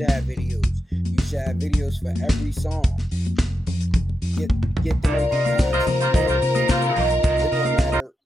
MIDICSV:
0, 0, Header, 1, 9, 480
1, 0, Start_track
1, 0, Key_signature, -3, "minor"
1, 0, Tempo, 550459
1, 555, Time_signature, 4, 2, 24, 8
1, 6978, End_track
2, 0, Start_track
2, 0, Title_t, "String section"
2, 0, Program_c, 0, 48
2, 4405, Note_on_c, 0, 70, 91
2, 4408, Note_on_c, 0, 82, 88
2, 6978, Note_off_c, 0, 70, 0
2, 6978, Note_off_c, 0, 82, 0
2, 6978, End_track
3, 0, Start_track
3, 0, Title_t, "Vibraphone"
3, 0, Program_c, 1, 11
3, 4413, Note_on_c, 1, 74, 104
3, 4885, Note_on_c, 1, 72, 98
3, 4900, Note_off_c, 1, 74, 0
3, 5357, Note_off_c, 1, 72, 0
3, 5367, Note_on_c, 1, 72, 91
3, 5850, Note_on_c, 1, 77, 114
3, 5856, Note_off_c, 1, 72, 0
3, 6090, Note_off_c, 1, 77, 0
3, 6091, Note_on_c, 1, 75, 104
3, 6978, Note_off_c, 1, 75, 0
3, 6978, End_track
4, 0, Start_track
4, 0, Title_t, "Clean electric guitar"
4, 0, Program_c, 2, 27
4, 4392, Note_on_c, 2, 65, 97
4, 4399, Note_on_c, 2, 70, 108
4, 4409, Note_on_c, 2, 75, 106
4, 4507, Note_off_c, 2, 75, 0
4, 4517, Note_off_c, 2, 70, 0
4, 4571, Note_off_c, 2, 65, 0
4, 4631, Note_on_c, 2, 65, 61
4, 4639, Note_on_c, 2, 70, 68
4, 4646, Note_on_c, 2, 75, 70
4, 4751, Note_off_c, 2, 75, 0
4, 4754, Note_off_c, 2, 70, 0
4, 4754, Note_on_c, 2, 77, 62
4, 4761, Note_off_c, 2, 65, 0
4, 4765, Note_on_c, 2, 70, 61
4, 4771, Note_on_c, 2, 65, 47
4, 4871, Note_off_c, 2, 65, 0
4, 4874, Note_off_c, 2, 70, 0
4, 4883, Note_off_c, 2, 77, 0
4, 4996, Note_on_c, 2, 75, 96
4, 5005, Note_on_c, 2, 70, 88
4, 5012, Note_on_c, 2, 65, 85
4, 5109, Note_off_c, 2, 65, 0
4, 5115, Note_off_c, 2, 70, 0
4, 5120, Note_off_c, 2, 75, 0
4, 5352, Note_on_c, 2, 65, 88
4, 5360, Note_on_c, 2, 70, 76
4, 5365, Note_on_c, 2, 75, 83
4, 5462, Note_off_c, 2, 75, 0
4, 5473, Note_off_c, 2, 70, 0
4, 5516, Note_off_c, 2, 65, 0
4, 5711, Note_on_c, 2, 75, 66
4, 5716, Note_on_c, 2, 70, 60
4, 5723, Note_on_c, 2, 65, 58
4, 5817, Note_off_c, 2, 65, 0
4, 5824, Note_off_c, 2, 70, 0
4, 5829, Note_off_c, 2, 75, 0
4, 6070, Note_on_c, 2, 65, 78
4, 6079, Note_on_c, 2, 70, 99
4, 6084, Note_on_c, 2, 75, 91
4, 6185, Note_off_c, 2, 75, 0
4, 6194, Note_off_c, 2, 70, 0
4, 6234, Note_off_c, 2, 65, 0
4, 6308, Note_on_c, 2, 65, 88
4, 6316, Note_on_c, 2, 70, 82
4, 6321, Note_on_c, 2, 75, 90
4, 6425, Note_off_c, 2, 75, 0
4, 6435, Note_off_c, 2, 70, 0
4, 6472, Note_off_c, 2, 65, 0
4, 6553, Note_on_c, 2, 65, 68
4, 6560, Note_on_c, 2, 70, 68
4, 6565, Note_on_c, 2, 75, 73
4, 6674, Note_off_c, 2, 70, 0
4, 6675, Note_off_c, 2, 75, 0
4, 6678, Note_on_c, 2, 77, 63
4, 6679, Note_off_c, 2, 65, 0
4, 6684, Note_on_c, 2, 70, 52
4, 6691, Note_on_c, 2, 65, 47
4, 6783, Note_off_c, 2, 65, 0
4, 6788, Note_off_c, 2, 70, 0
4, 6800, Note_off_c, 2, 77, 0
4, 6908, Note_on_c, 2, 75, 81
4, 6914, Note_on_c, 2, 70, 87
4, 6920, Note_on_c, 2, 65, 79
4, 6978, Note_off_c, 2, 65, 0
4, 6978, Note_off_c, 2, 70, 0
4, 6978, Note_off_c, 2, 75, 0
4, 6978, End_track
5, 0, Start_track
5, 0, Title_t, "Horn section"
5, 0, Program_c, 3, 61
5, 4999, Note_on_c, 3, 65, 88
5, 5001, Note_on_c, 3, 55, 80
5, 5001, Note_on_c, 3, 70, 88
5, 5076, Note_off_c, 3, 65, 0
5, 5077, Note_off_c, 3, 55, 0
5, 5077, Note_off_c, 3, 70, 0
5, 5239, Note_on_c, 3, 70, 92
5, 5240, Note_on_c, 3, 55, 85
5, 5241, Note_on_c, 3, 65, 87
5, 5315, Note_off_c, 3, 70, 0
5, 5316, Note_off_c, 3, 55, 0
5, 5317, Note_off_c, 3, 65, 0
5, 5478, Note_on_c, 3, 65, 73
5, 5478, Note_on_c, 3, 70, 89
5, 5479, Note_on_c, 3, 55, 78
5, 5554, Note_off_c, 3, 65, 0
5, 5554, Note_off_c, 3, 70, 0
5, 5555, Note_off_c, 3, 55, 0
5, 5838, Note_on_c, 3, 65, 111
5, 5838, Note_on_c, 3, 70, 121
5, 5839, Note_on_c, 3, 55, 113
5, 6143, Note_off_c, 3, 65, 0
5, 6143, Note_off_c, 3, 70, 0
5, 6144, Note_off_c, 3, 55, 0
5, 6913, Note_on_c, 3, 65, 79
5, 6914, Note_on_c, 3, 55, 87
5, 6915, Note_on_c, 3, 70, 85
5, 6978, Note_off_c, 3, 55, 0
5, 6978, Note_off_c, 3, 65, 0
5, 6978, Note_off_c, 3, 70, 0
5, 6978, End_track
6, 0, Start_track
6, 0, Title_t, "French horn section"
6, 0, Program_c, 4, 60
6, 4403, Note_on_c, 4, 51, 86
6, 4404, Note_on_c, 4, 65, 95
6, 4405, Note_on_c, 4, 58, 81
6, 4406, Note_on_c, 4, 60, 81
6, 6978, Note_off_c, 4, 51, 0
6, 6978, Note_off_c, 4, 58, 0
6, 6978, Note_off_c, 4, 60, 0
6, 6978, Note_off_c, 4, 65, 0
6, 6978, End_track
7, 0, Start_track
7, 0, Title_t, "Fingered electric bass"
7, 0, Program_c, 5, 33
7, 77, Note_on_c, 5, 36, 90
7, 251, Note_off_c, 5, 36, 0
7, 323, Note_on_c, 5, 29, 86
7, 672, Note_off_c, 5, 29, 0
7, 801, Note_on_c, 5, 41, 86
7, 975, Note_off_c, 5, 41, 0
7, 1035, Note_on_c, 5, 29, 89
7, 1212, Note_off_c, 5, 29, 0
7, 1276, Note_on_c, 5, 41, 87
7, 1452, Note_off_c, 5, 41, 0
7, 1515, Note_on_c, 5, 29, 96
7, 1692, Note_off_c, 5, 29, 0
7, 1761, Note_on_c, 5, 41, 85
7, 1936, Note_off_c, 5, 41, 0
7, 2001, Note_on_c, 5, 31, 85
7, 2176, Note_off_c, 5, 31, 0
7, 2240, Note_on_c, 5, 28, 87
7, 2416, Note_off_c, 5, 28, 0
7, 2479, Note_on_c, 5, 29, 94
7, 2655, Note_off_c, 5, 29, 0
7, 2719, Note_on_c, 5, 41, 87
7, 2895, Note_off_c, 5, 41, 0
7, 2958, Note_on_c, 5, 29, 86
7, 3135, Note_off_c, 5, 29, 0
7, 3200, Note_on_c, 5, 41, 92
7, 3436, Note_on_c, 5, 29, 85
7, 3449, Note_off_c, 5, 41, 0
7, 3613, Note_off_c, 5, 29, 0
7, 3681, Note_on_c, 5, 41, 87
7, 3857, Note_off_c, 5, 41, 0
7, 3923, Note_on_c, 5, 29, 99
7, 4098, Note_off_c, 5, 29, 0
7, 4162, Note_on_c, 5, 35, 80
7, 4337, Note_off_c, 5, 35, 0
7, 4400, Note_on_c, 5, 36, 119
7, 4576, Note_off_c, 5, 36, 0
7, 4640, Note_on_c, 5, 48, 106
7, 4816, Note_off_c, 5, 48, 0
7, 4879, Note_on_c, 5, 36, 109
7, 5055, Note_off_c, 5, 36, 0
7, 5120, Note_on_c, 5, 48, 98
7, 5295, Note_off_c, 5, 48, 0
7, 5356, Note_on_c, 5, 36, 103
7, 5445, Note_off_c, 5, 36, 0
7, 5483, Note_on_c, 5, 36, 93
7, 5569, Note_off_c, 5, 36, 0
7, 5602, Note_on_c, 5, 48, 91
7, 5776, Note_off_c, 5, 48, 0
7, 5841, Note_on_c, 5, 48, 117
7, 6015, Note_off_c, 5, 48, 0
7, 6081, Note_on_c, 5, 35, 89
7, 6255, Note_off_c, 5, 35, 0
7, 6315, Note_on_c, 5, 36, 112
7, 6491, Note_off_c, 5, 36, 0
7, 6557, Note_on_c, 5, 48, 93
7, 6732, Note_off_c, 5, 48, 0
7, 6792, Note_on_c, 5, 36, 94
7, 6968, Note_off_c, 5, 36, 0
7, 6978, End_track
8, 0, Start_track
8, 0, Title_t, "Muted clean electric guitar strokes"
8, 4517, Note_on_c, 9, 29, 44
8, 4604, Note_off_c, 9, 29, 0
8, 4881, Note_on_c, 9, 29, 47
8, 4968, Note_off_c, 9, 29, 0
8, 5120, Note_on_c, 9, 29, 38
8, 5207, Note_off_c, 9, 29, 0
8, 5235, Note_on_c, 9, 29, 51
8, 5322, Note_off_c, 9, 29, 0
8, 5472, Note_on_c, 9, 29, 50
8, 5559, Note_off_c, 9, 29, 0
8, 5592, Note_on_c, 9, 29, 42
8, 5680, Note_off_c, 9, 29, 0
8, 5828, Note_on_c, 9, 29, 42
8, 5915, Note_off_c, 9, 29, 0
8, 5951, Note_on_c, 9, 29, 52
8, 6039, Note_off_c, 9, 29, 0
8, 6196, Note_on_c, 9, 29, 50
8, 6283, Note_off_c, 9, 29, 0
8, 6435, Note_on_c, 9, 29, 39
8, 6522, Note_off_c, 9, 29, 0
8, 6794, Note_on_c, 9, 29, 49
8, 6881, Note_off_c, 9, 29, 0
8, 6978, End_track
9, 0, Start_track
9, 0, Title_t, "Drums"
9, 73, Note_on_c, 9, 38, 97
9, 74, Note_on_c, 9, 36, 83
9, 76, Note_on_c, 9, 42, 59
9, 77, Note_on_c, 9, 63, 59
9, 160, Note_off_c, 9, 38, 0
9, 161, Note_off_c, 9, 36, 0
9, 163, Note_off_c, 9, 42, 0
9, 164, Note_off_c, 9, 63, 0
9, 196, Note_on_c, 9, 62, 26
9, 284, Note_off_c, 9, 62, 0
9, 324, Note_on_c, 9, 64, 71
9, 411, Note_off_c, 9, 64, 0
9, 433, Note_on_c, 9, 42, 41
9, 521, Note_off_c, 9, 42, 0
9, 554, Note_on_c, 9, 36, 85
9, 554, Note_on_c, 9, 42, 58
9, 559, Note_on_c, 9, 62, 33
9, 641, Note_off_c, 9, 36, 0
9, 641, Note_off_c, 9, 42, 0
9, 646, Note_off_c, 9, 62, 0
9, 917, Note_on_c, 9, 42, 40
9, 919, Note_on_c, 9, 63, 56
9, 1004, Note_off_c, 9, 42, 0
9, 1006, Note_off_c, 9, 63, 0
9, 1032, Note_on_c, 9, 36, 107
9, 1032, Note_on_c, 9, 38, 105
9, 1034, Note_on_c, 9, 42, 65
9, 1040, Note_on_c, 9, 62, 37
9, 1119, Note_off_c, 9, 36, 0
9, 1119, Note_off_c, 9, 38, 0
9, 1121, Note_off_c, 9, 42, 0
9, 1128, Note_off_c, 9, 62, 0
9, 1277, Note_on_c, 9, 63, 51
9, 1277, Note_on_c, 9, 64, 77
9, 1364, Note_off_c, 9, 63, 0
9, 1364, Note_off_c, 9, 64, 0
9, 1399, Note_on_c, 9, 42, 45
9, 1487, Note_off_c, 9, 42, 0
9, 1513, Note_on_c, 9, 36, 100
9, 1513, Note_on_c, 9, 42, 67
9, 1520, Note_on_c, 9, 62, 34
9, 1520, Note_on_c, 9, 64, 70
9, 1600, Note_off_c, 9, 36, 0
9, 1601, Note_off_c, 9, 42, 0
9, 1607, Note_off_c, 9, 62, 0
9, 1607, Note_off_c, 9, 64, 0
9, 1642, Note_on_c, 9, 62, 33
9, 1730, Note_off_c, 9, 62, 0
9, 1880, Note_on_c, 9, 42, 38
9, 1880, Note_on_c, 9, 63, 68
9, 1967, Note_off_c, 9, 42, 0
9, 1967, Note_off_c, 9, 63, 0
9, 1998, Note_on_c, 9, 38, 103
9, 2000, Note_on_c, 9, 36, 81
9, 2000, Note_on_c, 9, 42, 57
9, 2003, Note_on_c, 9, 62, 28
9, 2003, Note_on_c, 9, 63, 62
9, 2085, Note_off_c, 9, 38, 0
9, 2087, Note_off_c, 9, 36, 0
9, 2087, Note_off_c, 9, 42, 0
9, 2090, Note_off_c, 9, 62, 0
9, 2090, Note_off_c, 9, 63, 0
9, 2113, Note_on_c, 9, 62, 27
9, 2201, Note_off_c, 9, 62, 0
9, 2239, Note_on_c, 9, 64, 67
9, 2326, Note_off_c, 9, 64, 0
9, 2362, Note_on_c, 9, 42, 43
9, 2449, Note_off_c, 9, 42, 0
9, 2475, Note_on_c, 9, 42, 57
9, 2477, Note_on_c, 9, 36, 106
9, 2481, Note_on_c, 9, 62, 35
9, 2562, Note_off_c, 9, 42, 0
9, 2564, Note_off_c, 9, 36, 0
9, 2568, Note_off_c, 9, 62, 0
9, 2600, Note_on_c, 9, 62, 27
9, 2602, Note_on_c, 9, 38, 25
9, 2687, Note_off_c, 9, 62, 0
9, 2690, Note_off_c, 9, 38, 0
9, 2714, Note_on_c, 9, 46, 67
9, 2801, Note_off_c, 9, 46, 0
9, 2835, Note_on_c, 9, 42, 42
9, 2846, Note_on_c, 9, 63, 55
9, 2922, Note_off_c, 9, 42, 0
9, 2933, Note_off_c, 9, 63, 0
9, 2951, Note_on_c, 9, 38, 101
9, 2953, Note_on_c, 9, 42, 56
9, 2955, Note_on_c, 9, 36, 103
9, 3039, Note_off_c, 9, 38, 0
9, 3041, Note_off_c, 9, 42, 0
9, 3042, Note_off_c, 9, 36, 0
9, 3196, Note_on_c, 9, 46, 60
9, 3202, Note_on_c, 9, 64, 81
9, 3283, Note_off_c, 9, 46, 0
9, 3289, Note_off_c, 9, 64, 0
9, 3317, Note_on_c, 9, 42, 50
9, 3404, Note_off_c, 9, 42, 0
9, 3434, Note_on_c, 9, 36, 107
9, 3436, Note_on_c, 9, 42, 64
9, 3451, Note_on_c, 9, 64, 68
9, 3522, Note_off_c, 9, 36, 0
9, 3524, Note_off_c, 9, 42, 0
9, 3538, Note_off_c, 9, 64, 0
9, 3570, Note_on_c, 9, 62, 28
9, 3658, Note_off_c, 9, 62, 0
9, 3678, Note_on_c, 9, 46, 59
9, 3765, Note_off_c, 9, 46, 0
9, 3796, Note_on_c, 9, 42, 38
9, 3810, Note_on_c, 9, 63, 66
9, 3883, Note_off_c, 9, 42, 0
9, 3897, Note_off_c, 9, 63, 0
9, 3920, Note_on_c, 9, 48, 48
9, 3921, Note_on_c, 9, 36, 78
9, 3932, Note_on_c, 9, 62, 33
9, 3932, Note_on_c, 9, 63, 61
9, 4008, Note_off_c, 9, 48, 0
9, 4009, Note_off_c, 9, 36, 0
9, 4019, Note_off_c, 9, 62, 0
9, 4019, Note_off_c, 9, 63, 0
9, 4035, Note_on_c, 9, 47, 59
9, 4043, Note_on_c, 9, 62, 28
9, 4122, Note_off_c, 9, 47, 0
9, 4131, Note_off_c, 9, 62, 0
9, 4156, Note_on_c, 9, 45, 85
9, 4170, Note_on_c, 9, 64, 61
9, 4244, Note_off_c, 9, 45, 0
9, 4258, Note_off_c, 9, 64, 0
9, 4279, Note_on_c, 9, 43, 86
9, 4366, Note_off_c, 9, 43, 0
9, 4398, Note_on_c, 9, 42, 63
9, 4398, Note_on_c, 9, 82, 93
9, 4400, Note_on_c, 9, 36, 108
9, 4407, Note_on_c, 9, 62, 42
9, 4485, Note_off_c, 9, 42, 0
9, 4485, Note_off_c, 9, 82, 0
9, 4487, Note_off_c, 9, 36, 0
9, 4494, Note_off_c, 9, 62, 0
9, 4520, Note_on_c, 9, 82, 54
9, 4607, Note_off_c, 9, 82, 0
9, 4638, Note_on_c, 9, 46, 73
9, 4725, Note_off_c, 9, 46, 0
9, 4758, Note_on_c, 9, 42, 48
9, 4763, Note_on_c, 9, 63, 67
9, 4766, Note_on_c, 9, 82, 49
9, 4845, Note_off_c, 9, 42, 0
9, 4850, Note_off_c, 9, 63, 0
9, 4854, Note_off_c, 9, 82, 0
9, 4870, Note_on_c, 9, 82, 93
9, 4876, Note_on_c, 9, 36, 124
9, 4878, Note_on_c, 9, 38, 114
9, 4880, Note_on_c, 9, 42, 73
9, 4881, Note_on_c, 9, 62, 47
9, 4957, Note_off_c, 9, 82, 0
9, 4963, Note_off_c, 9, 36, 0
9, 4965, Note_off_c, 9, 38, 0
9, 4967, Note_off_c, 9, 42, 0
9, 4968, Note_off_c, 9, 62, 0
9, 4996, Note_on_c, 9, 82, 59
9, 5003, Note_on_c, 9, 62, 43
9, 5083, Note_off_c, 9, 82, 0
9, 5090, Note_off_c, 9, 62, 0
9, 5116, Note_on_c, 9, 46, 71
9, 5117, Note_on_c, 9, 82, 67
9, 5118, Note_on_c, 9, 63, 65
9, 5118, Note_on_c, 9, 64, 84
9, 5203, Note_off_c, 9, 46, 0
9, 5204, Note_off_c, 9, 82, 0
9, 5205, Note_off_c, 9, 63, 0
9, 5205, Note_off_c, 9, 64, 0
9, 5237, Note_on_c, 9, 42, 57
9, 5240, Note_on_c, 9, 82, 60
9, 5324, Note_off_c, 9, 42, 0
9, 5327, Note_off_c, 9, 82, 0
9, 5354, Note_on_c, 9, 42, 72
9, 5355, Note_on_c, 9, 36, 109
9, 5364, Note_on_c, 9, 64, 89
9, 5365, Note_on_c, 9, 82, 85
9, 5441, Note_off_c, 9, 42, 0
9, 5442, Note_off_c, 9, 36, 0
9, 5451, Note_off_c, 9, 64, 0
9, 5452, Note_off_c, 9, 82, 0
9, 5479, Note_on_c, 9, 62, 34
9, 5479, Note_on_c, 9, 82, 63
9, 5566, Note_off_c, 9, 62, 0
9, 5566, Note_off_c, 9, 82, 0
9, 5598, Note_on_c, 9, 82, 60
9, 5599, Note_on_c, 9, 46, 67
9, 5685, Note_off_c, 9, 82, 0
9, 5686, Note_off_c, 9, 46, 0
9, 5710, Note_on_c, 9, 82, 66
9, 5718, Note_on_c, 9, 42, 46
9, 5718, Note_on_c, 9, 63, 79
9, 5797, Note_off_c, 9, 82, 0
9, 5805, Note_off_c, 9, 42, 0
9, 5805, Note_off_c, 9, 63, 0
9, 5828, Note_on_c, 9, 82, 88
9, 5835, Note_on_c, 9, 38, 118
9, 5838, Note_on_c, 9, 36, 96
9, 5838, Note_on_c, 9, 42, 76
9, 5839, Note_on_c, 9, 62, 38
9, 5839, Note_on_c, 9, 63, 76
9, 5916, Note_off_c, 9, 82, 0
9, 5922, Note_off_c, 9, 38, 0
9, 5925, Note_off_c, 9, 36, 0
9, 5925, Note_off_c, 9, 42, 0
9, 5926, Note_off_c, 9, 62, 0
9, 5926, Note_off_c, 9, 63, 0
9, 5944, Note_on_c, 9, 82, 62
9, 5951, Note_on_c, 9, 62, 35
9, 6032, Note_off_c, 9, 82, 0
9, 6038, Note_off_c, 9, 62, 0
9, 6070, Note_on_c, 9, 46, 59
9, 6074, Note_on_c, 9, 64, 80
9, 6157, Note_off_c, 9, 46, 0
9, 6161, Note_off_c, 9, 64, 0
9, 6192, Note_on_c, 9, 82, 64
9, 6195, Note_on_c, 9, 42, 44
9, 6279, Note_off_c, 9, 82, 0
9, 6282, Note_off_c, 9, 42, 0
9, 6308, Note_on_c, 9, 62, 40
9, 6310, Note_on_c, 9, 82, 89
9, 6312, Note_on_c, 9, 42, 60
9, 6314, Note_on_c, 9, 36, 116
9, 6395, Note_off_c, 9, 62, 0
9, 6398, Note_off_c, 9, 82, 0
9, 6399, Note_off_c, 9, 42, 0
9, 6401, Note_off_c, 9, 36, 0
9, 6425, Note_on_c, 9, 62, 32
9, 6431, Note_on_c, 9, 82, 57
9, 6440, Note_on_c, 9, 38, 35
9, 6512, Note_off_c, 9, 62, 0
9, 6519, Note_off_c, 9, 82, 0
9, 6527, Note_off_c, 9, 38, 0
9, 6556, Note_on_c, 9, 46, 78
9, 6643, Note_off_c, 9, 46, 0
9, 6670, Note_on_c, 9, 63, 66
9, 6676, Note_on_c, 9, 42, 44
9, 6680, Note_on_c, 9, 82, 53
9, 6758, Note_off_c, 9, 63, 0
9, 6763, Note_off_c, 9, 42, 0
9, 6767, Note_off_c, 9, 82, 0
9, 6785, Note_on_c, 9, 82, 80
9, 6789, Note_on_c, 9, 62, 44
9, 6790, Note_on_c, 9, 36, 127
9, 6792, Note_on_c, 9, 38, 120
9, 6794, Note_on_c, 9, 42, 68
9, 6872, Note_off_c, 9, 82, 0
9, 6877, Note_off_c, 9, 36, 0
9, 6877, Note_off_c, 9, 62, 0
9, 6879, Note_off_c, 9, 38, 0
9, 6881, Note_off_c, 9, 42, 0
9, 6909, Note_on_c, 9, 62, 44
9, 6911, Note_on_c, 9, 82, 59
9, 6978, Note_off_c, 9, 62, 0
9, 6978, Note_off_c, 9, 82, 0
9, 6978, End_track
0, 0, End_of_file